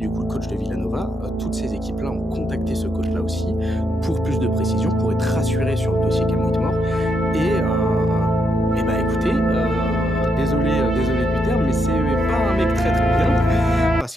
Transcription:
Already playing: A1 E2 A3 C5 E5
3.46 A4
12.16 E4
12.77 F4
13.40 A1 E2 E4 D5

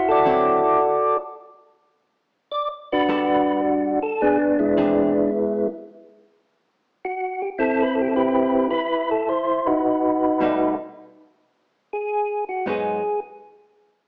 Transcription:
Already playing: E4
0.08 F#4 A4 D5
0.25 D3 F#3 C4 E4
2.52 D5
2.92 D4 F#4 B4
3.09 G3 B3 F#4 A4
4.03 A4
4.21 B3 D4 G#4
4.59 G#3 B3 E4
4.77 E3 C4 D4 G#4
7.05 F#4
7.42 G4
7.58 C4 E4 A4
7.82 B4
7.95 A4
8.02 G4
8.08 A4
8.16 E4 G4 B4
8.71 E4 B4
9.11 A4
9.29 C5
9.66 D#4 F#4 B4
10.41 B2 G3 A3 D#4
11.93 G#4
12.49 F#4
12.66 G#2 F#3 B3 D#4 G#4

